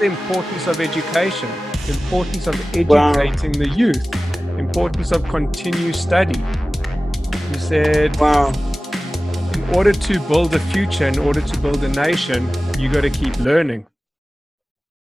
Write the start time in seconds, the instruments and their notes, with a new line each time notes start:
Already playing: supersaw synth C3 G#3 F4 G4, ambient pad G#3 F4 G5, riser
0.14 supersaw synth D#4 G#4, ambient pad D#4
0.34 closed hi-hat
0.47 ambient pad C5
0.54 ambient pad G#5
0.74 closed hi-hat
0.84 closed hi-hat
1.14 closed hi-hat
1.74 wobble bass F1, supersaw synth C3 G#3 F4 G4, kick, crash, impact
1.94 kick, closed hi-hat
2.14 wobble bass F1
2.34 closed hi-hat
2.44 closed hi-hat
2.54 finger snap, snare, clap
2.74 wobble bass F2, closed hi-hat
3.14 wobble bass F1, finger snap, closed hi-hat
3.34 kick
3.54 kick, closed hi-hat
3.64 finger snap
3.94 kick, closed hi-hat
4.04 closed hi-hat
4.14 wobble bass F2, snare, clap
4.34 wobble bass F2, finger snap, closed hi-hat
4.74 wobble bass G#1, kick, closed hi-hat
4.94 wobble bass F1, kick
5.14 kick, closed hi-hat
5.34 wobble bass F1
5.54 closed hi-hat
5.64 closed hi-hat
5.74 finger snap, snare, clap
5.94 wobble bass F2, closed hi-hat
6.34 wobble bass F1, finger snap, closed hi-hat
6.54 kick
6.74 kick, closed hi-hat
6.84 finger snap
6.94 wobble bass F1
7.14 kick, closed hi-hat
7.24 closed hi-hat
7.34 wobble bass F2, snare, clap
7.54 finger snap, closed hi-hat
7.75 wobble bass E2
7.84 zap
7.94 wobble bass F1, kick, closed hi-hat
8.14 wobble bass F1, supersaw synth G#4, kick, ride
8.34 kick, closed hi-hat
8.54 wobble bass F1, ride
8.74 closed hi-hat
8.84 closed hi-hat
8.94 finger snap, snare, clap, ride
9.14 wobble bass F2, closed hi-hat
9.34 ride
9.54 wobble bass F1, finger snap, closed hi-hat
9.74 kick, ride
9.94 kick, closed hi-hat
10.04 finger snap
10.14 ride
10.34 kick, closed hi-hat
10.44 closed hi-hat
10.54 wobble bass F2, snare, clap, ride
10.74 wobble bass F2, finger snap, closed hi-hat
10.94 ride
11.14 wobble bass G#1, kick, closed hi-hat
11.34 wobble bass F1, kick, ride
11.54 kick, closed hi-hat
11.74 wobble bass F1, ride
11.94 closed hi-hat
12.04 closed hi-hat
12.14 finger snap, snare, clap, ride
12.34 wobble bass F2, closed hi-hat
12.54 ride
12.74 wobble bass F1, finger snap, closed hi-hat
12.94 kick, ride
13.14 kick, closed hi-hat
13.24 finger snap
13.34 wobble bass F1, ride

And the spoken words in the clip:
the importance of education, the importance of educating wow. the youth, the importance of continued study. He said, Wow. In order to build a future, in order to build a nation, you got to keep learning.